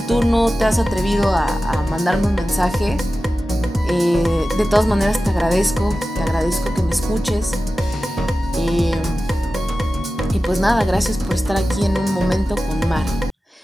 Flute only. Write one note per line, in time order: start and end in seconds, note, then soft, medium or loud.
0.00 0.74 G#5 loud
0.72 1.73 A#5 loud
1.73 2.20 A#5 loud
2.23 2.50 G#5 loud
2.49 2.99 A#5 loud
3.75 4.22 B5 loud
4.25 4.78 C#6 loud
4.76 5.03 A#5 loud
5.01 5.28 G#5 loud
5.26 5.76 A#5 loud
5.77 7.24 B5 loud
7.79 8.56 A#5 loud
8.54 9.31 G#5 loud
9.30 9.57 A#5 loud
9.55 10.31 C#6 loud
11.75 11.83 B5 medium
11.82 12.57 A#5 loud
12.57 13.30 G#5 loud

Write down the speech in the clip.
tú no te has atrevido a, mandarme un mensaje, eh, de todas maneras te agradezco, te agradezco que me escuches. y pues nada, gracias por estar aquí en un momento con Mar.